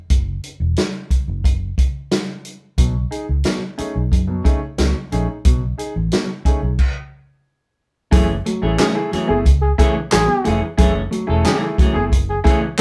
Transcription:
0.10 F#1, kick, closed hi-hat
0.44 closed hi-hat
0.60 E1
0.77 snare, closed hi-hat
1.10 muted fingered electric bass stroke, kick, closed hi-hat
1.28 F#1
1.44 F#1, kick, closed hi-hat
1.78 kick, closed hi-hat
2.11 snare, closed hi-hat
2.45 closed hi-hat
2.78 B1 B2 F#3, kick, closed hi-hat
3.11 D#4 G#4, closed hi-hat
3.29 C#2
3.44 B2 F#3, snare, closed hi-hat
3.78 A3 C#4 D#4 G#4, muted fingered electric bass stroke, closed hi-hat
3.94 B1 D#4 G#4
4.12 F#2 D#4 G#4, kick, closed hi-hat
4.27 B2 F#3
4.44 A3 C#4 D#4 G#4, kick, closed hi-hat
4.78 C#2 B2 F#3, snare, closed hi-hat
5.12 A#1 A3 C#4 D#4 G#4, closed hi-hat
5.28 D#4 G#4
5.45 B1 B2 F#3, kick, closed hi-hat
5.78 D#4 G#4, closed hi-hat
5.96 A1
6.12 B2 F#3, snare, closed hi-hat
6.45 A3 C#4 D#4 G#4, muted fingered electric bass stroke, kick, closed hi-hat
6.62 B1 D#4 G#4
6.79 kick, crash
8.11 F#1 E3 F#3 A3 C#4 E4 G#4, kick, closed hi-hat
8.30 muted clean electric guitar stroke
8.46 F#3 A3, muted clean electric guitar stroke, closed hi-hat
8.62 A1 E3 A3 C#4 E4 G#4
8.77 E3 A3 C#4 G#4, snare, clap, closed hi-hat
8.95 A3 E4 G#4, muted clean electric guitar stroke
9.11 E3 F#3 A3 C#4 G#4, muted clean electric guitar stroke, muted fingered electric bass stroke, closed hi-hat
9.28 F#1 A3 B3 E4 G#4, muted clean electric guitar stroke
9.46 C#2, kick, closed hi-hat
9.61 G#4, muted clean electric guitar stroke
9.78 E3 A3 C#4 E4 G#4, kick, closed hi-hat
9.96 muted clean electric guitar stroke
10.11 A1 F#3 G#4, muted clean electric guitar stroke, snare, clap, closed hi-hat
10.27 B3, muted clean electric guitar stroke
10.44 F1 E3 A3 C#4 E4 G#4, closed hi-hat
10.61 E4 G#4, muted clean electric guitar stroke
10.77 F#1 E3 F#3 A3 C#4 E4 G#4, kick, closed hi-hat
11.11 F#3 A3, muted clean electric guitar stroke, closed hi-hat
11.27 E1 A3 C#4 E4 G#4 A4
11.31 E3 A3
11.44 E3 A3 C#4 G#4, snare, clap, closed hi-hat
11.49 G#4
11.61 A3 E4 G#4, muted clean electric guitar stroke
11.77 E3 F#3 A3, muted clean electric guitar stroke, muted fingered electric bass stroke, kick, closed hi-hat
11.82 C#4 G#4
11.93 F#1 A3 B3 E4 G#4
11.98 muted clean electric guitar stroke
12.12 F#1, kick, closed hi-hat
12.29 G#4, muted clean electric guitar stroke
12.44 E3 A3 C#4 E4 G#4, kick, closed hi-hat
12.48 G#4
12.64 muted clean electric guitar stroke

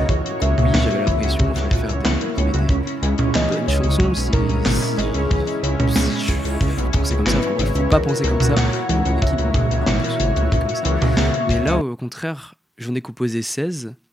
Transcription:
Already playing: A#3 E4 F#4 C#5 D#5
0.09 C#2 E3 F#4 C#5, kick, closed hi-hat
0.25 F#4, closed hi-hat
0.41 C#2 C#3 A#4 E5, closed hi-hat
0.58 C#2 F#4, closed hi-hat, mid tom
0.74 C#2 A#2 F#5, snare, clap, closed hi-hat
0.90 F#4, closed hi-hat
1.07 C#2 E3 C#5, kick, closed hi-hat
1.23 C#2 F#5, closed hi-hat
1.39 C#2 C#3 F#4, kick, closed hi-hat
1.56 C#2 F#4, snare, closed hi-hat
1.71 C#2 A#2 F#4, kick, closed hi-hat
1.88 C#2 C#5, closed hi-hat
2.05 C#2 E3 F#5, snare, clap, closed hi-hat
2.21 A#4, closed hi-hat
2.37 C#2 C#3 C#5, closed hi-hat
2.54 C#2 F#4, closed hi-hat
2.69 C#2 C#3 G#3 C#4 C#5, kick, closed hi-hat
2.86 C#4, closed hi-hat
3.02 C#2 G#3 E4, closed hi-hat
3.18 C#2 C#4, closed hi-hat, mid tom
3.35 C#2 E3 C#5 D#5, snare, clap, closed hi-hat
3.51 C#4, closed hi-hat
3.67 C#2 C#3 G#4 C#5, closed hi-hat
3.83 C#2 C#5, closed hi-hat
4.00 C#2 G#3 C#4, kick, closed hi-hat
4.16 B1 C#4, closed hi-hat
4.33 C#2 E3 C#4 A#4, kick, closed hi-hat, mid tom
4.49 C#2 G#4, closed hi-hat
4.65 G#1 C#3 C#5, snare, clap, closed hi-hat, mid tom
4.82 E4, closed hi-hat
4.98 G#1 G#3 G#4, closed hi-hat
5.14 C#2 C#4, closed hi-hat
5.30 C#2 E3 C#4, kick, closed hi-hat
5.47 C#4, closed hi-hat
5.63 C#2 C#3 E4, closed hi-hat
5.79 C#2 C#4, closed hi-hat, mid tom
5.96 C#2 G#3 C#5, snare, clap, closed hi-hat
6.12 C#4, closed hi-hat
6.28 C#2 E3 G#4, kick, closed hi-hat
6.44 C#2 C#5, closed hi-hat
6.61 C#2 C#3 C#4, kick, closed hi-hat
6.77 B1 C#4, closed hi-hat
6.93 C#2 G#3 C#4, kick, closed hi-hat
7.10 C#2 G#4, closed hi-hat
7.26 G#1 E3 B4 C#5, snare, clap, closed hi-hat
7.43 E4, closed hi-hat
7.59 G#1 C#3 G#4, closed hi-hat
7.75 C#2 C#4, closed hi-hat
7.91 C#2 E3 A#3 F#4 A#4, kick, closed hi-hat
8.08 F#4, closed hi-hat
8.24 C#2 C#3 A#4, closed hi-hat
8.40 C#2 F#4, closed hi-hat, mid tom
8.56 C#2 A#2 F#5, snare, clap, closed hi-hat
8.73 F#4, closed hi-hat
8.89 C#2 E3 C#5, closed hi-hat
9.05 C#2 F#5, closed hi-hat
9.22 C#2 C#3 F#4 E5, kick, closed hi-hat
9.38 C#2 F#4, closed hi-hat
9.54 C#2 A#2 F#4, kick, closed hi-hat, mid tom
9.71 C#2 C#5, closed hi-hat
9.86 G#1 E3 F#5, snare, clap, closed hi-hat, mid tom
10.04 A#4, closed hi-hat
10.20 G#1 C#3 C#5, closed hi-hat
10.36 C#2 F#4, closed hi-hat
10.52 C#2 A#2 F#4, kick, closed hi-hat
10.69 F#4, closed hi-hat
10.85 C#2 E3 A#4, closed hi-hat
11.01 C#2 F#4, closed hi-hat, mid tom
11.17 C#2 C#3 F#5, snare, clap, closed hi-hat
11.34 F#4, closed hi-hat
11.49 C#2 A#2 C#5, kick, closed hi-hat
11.66 C#2 F#5, closed hi-hat

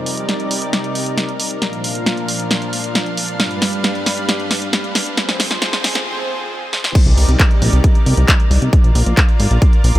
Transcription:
Already playing: C3 G3 D#4 A#4 D5
0.06 open hi-hat
0.17 closed hi-hat
0.29 snare, closed hi-hat
0.40 closed hi-hat
0.51 open hi-hat
0.62 closed hi-hat
0.73 snare, closed hi-hat
0.84 closed hi-hat
0.95 open hi-hat
1.06 closed hi-hat
1.18 snare, closed hi-hat
1.29 closed hi-hat
1.40 open hi-hat
1.62 A#2 F3 D4 F5, snare, closed hi-hat
1.73 closed hi-hat
1.84 open hi-hat
1.95 closed hi-hat
2.06 snare, closed hi-hat
2.17 closed hi-hat
2.28 open hi-hat
2.40 closed hi-hat
2.51 snare, closed hi-hat
2.62 closed hi-hat
2.73 open hi-hat
2.84 closed hi-hat
2.95 snare, closed hi-hat
3.06 closed hi-hat
3.17 open hi-hat
3.28 closed hi-hat
3.40 G2 G3 B4, snare, closed hi-hat
3.51 closed hi-hat
3.62 snare, open hi-hat
3.73 closed hi-hat
3.84 snare, closed hi-hat
3.95 closed hi-hat
4.06 snare, open hi-hat
4.18 closed hi-hat
4.29 snare, closed hi-hat
4.40 closed hi-hat
4.51 snare, open hi-hat
4.62 closed hi-hat
4.73 snare, closed hi-hat
4.84 closed hi-hat
4.95 snare, open hi-hat
5.17 F2 F3 C4 G#4 C5, snare, closed hi-hat
5.29 snare, closed hi-hat
5.40 snare, open hi-hat
5.51 snare, closed hi-hat
5.62 snare, closed hi-hat
5.73 snare, closed hi-hat
5.84 snare, open hi-hat
5.95 snare, closed hi-hat
6.73 snare
6.84 snare
6.95 C3 G3 D#4 A#4 D5, kick, closed hi-hat, crash
7.06 C2, closed hi-hat
7.17 C2, open hi-hat
7.28 C2, closed hi-hat
7.40 kick, clap, closed hi-hat
7.51 closed hi-hat
7.62 A#1, open hi-hat
7.73 C2, closed hi-hat
7.84 kick, closed hi-hat
7.95 closed hi-hat
8.06 C2, open hi-hat
8.17 C2, closed hi-hat
8.28 kick, clap, closed hi-hat
8.40 closed hi-hat
8.51 C2, open hi-hat
8.62 C2, closed hi-hat
8.73 F4 A#4 D5, kick, closed hi-hat
8.84 A#1, closed hi-hat
8.95 A#1, open hi-hat
9.06 A#1, closed hi-hat
9.17 kick, clap, closed hi-hat
9.29 closed hi-hat
9.40 G#1, open hi-hat
9.51 A#1, closed hi-hat
9.62 kick, closed hi-hat
9.73 closed hi-hat
9.84 A#1, open hi-hat
9.95 A#1, closed hi-hat

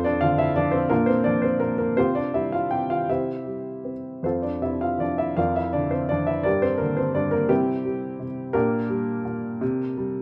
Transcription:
Already playing: F2 C4 F4 A4 C5
0.04 D4 D5
0.21 D3 F4 F5
0.38 E4 E5
0.56 F3 D4 D5
0.72 C4 C5
0.89 A#2 A#3 D4 F4 A#4
1.06 C4 C5
1.24 F3 D4 D5
1.42 C4 C5
1.60 A#2 A#3 A#4
1.78 A#3 A#4
1.96 C3 C4 F4 G4 C5
2.15 D4 D5
2.34 G3 E4 E5
2.52 F4 F5
2.71 C3 G4 G5
2.90 F4 F5
3.09 C3 E4 G4 C5 E5
3.46 G3
3.85 C4
4.23 F2 C4 F4 A4 C5
4.42 D4 D5
4.61 C3 E4 E5
4.81 F4 F5
4.99 F3 D4 D5
5.18 E4 E5
5.37 F2 F4 A#4 D5 F5
5.56 E4 E5
5.73 D3 D4 D5
5.91 C4 C5
6.09 F2 D4 D5
6.27 E4 E5
6.43 G2 D4 G4 A#4 D5
6.62 C4 C5
6.78 D3 A#3 A#4
6.97 C4 C5
7.14 G2 D4 D5
7.31 A#3 A#4
7.49 C3 G3 C4 E4 G4
7.85 G3
8.20 C3
8.53 A#2 A#3 D4 G4 A#4
8.89 G3
9.25 A#2
9.61 C3
9.97 G3

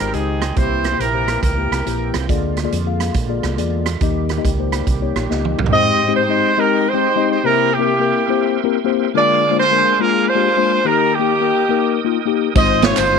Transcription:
Already playing: D#3 G#3 C4 D#4 G4 A#4 G5
0.00 G#1
0.13 C#2 G#3 C4 D#4 G4 G#4 D#5, closed hi-hat
0.42 cross-stick, closed hi-hat
0.56 C2 C3 E3 A#3 E4 G4 C5, kick, closed hi-hat
0.84 cross-stick, closed hi-hat
0.92 A#3 E4 G4 C5
0.99 A#1 E4 G4 A#4, closed hi-hat
1.14 A#3 E4 G4 C5
1.28 cross-stick, closed hi-hat
1.43 C#2 E4 G4 A#4, kick, closed hi-hat
1.57 A#3 E4 G4 A#4
1.71 C2, cross-stick, closed hi-hat
1.86 A#1 A#3 E4 G4 A#4, closed hi-hat
2.14 C2, cross-stick, closed hi-hat
2.28 D2 D3 G#3 A#3 F4 G#4 D5, kick, closed hi-hat
2.56 cross-stick, closed hi-hat
2.63 A#3 F4 G#4 D5
2.72 F2, closed hi-hat
2.85 A#3 F4 G#4 F5
3.00 cross-stick, closed hi-hat
3.14 A#1, kick, closed hi-hat
3.28 A#3 F4 G#4 D5
3.43 C2, cross-stick, closed hi-hat
3.57 E2 A#3 F4 G#4 D5, closed hi-hat
3.86 cross-stick, closed hi-hat
4.01 D#2 D#3 G3 A#3 D#4 G4 D#5, kick, closed hi-hat
4.29 cross-stick, closed hi-hat
4.37 A#3 D#4 G4 D#5
4.45 C#2, kick, closed hi-hat
4.59 A#3 D#4 G4 C5
4.72 cross-stick, closed hi-hat
4.87 C2, kick, closed hi-hat
5.01 A#3 D#4 G4 C#5
5.16 A#1, cross-stick, closed hi-hat
5.29 C#2 A#3 D#4 G4 D#5, snare
5.45 high tom
5.59 C2, mid tom
5.66 floor tom
5.71 G#2 G#3 C4 D#4 G4 C5 D#5 G5 C6
6.08 G#3 C4 D#4 G4 C5
6.17 D#4 G4 C5
6.29 G#3 C4 D#4 G4 D#5
6.57 G#3 C4 D#4 G4 A#4 D#5
6.89 D#4 G4 C5
6.94 G#3 C4 D#4 G4 C5
7.16 G#3 C4 D#4 G4 D#5
7.31 C5
7.44 C3 A#3 C4 E4 G4 A#4 C5 E5
7.73 A#3 E4 G4
7.79 A#3 C4 E4 G4 A#4
8.00 A#3 C4 E4 G4 A#4
8.29 A#3 C4 E4 G4 C5
8.64 A#3 C4 E4 G4 A#4
8.84 A#3 C4 E4 G4 C5
9.14 D3 G#3 A#3 D4 F4 G#4 A#4 D5 F5 G#5 D6
9.50 G#3 A#3 D4 F4 C5
9.58 F4 G#4 C5
9.71 G#3 A#3 D4 F4 A#4
9.99 G#3 A#3 D4 F4 G#4 A#4
10.29 F4 G#4 C5
10.35 G#3 A#3 D4 F4 G4
10.57 G#3 A#3 D4 F4 C5
10.85 D#3 A#3 D#4 G4 A#4 D#5 G5 D#6
11.14 A#3 D#4 G4
11.19 A#3 D#4 G4
11.41 A#3 D#4 A#4
11.69 A#3 D#4 A#4
12.04 A#3 D#4 F4
12.26 A#3 D#4 G4
12.55 G#1 G#2 G#3 C4 D#4 F4 C5 D#5 F5 G#5, kick, ride, tambourine
12.82 C#5, snare, ride, tambourine
12.90 G#3 C4 D#4 F4 C5
12.97 G1 D#4 F4 C5, clap, ride, tambourine
13.12 G#3 C4 D#4 F4 C5

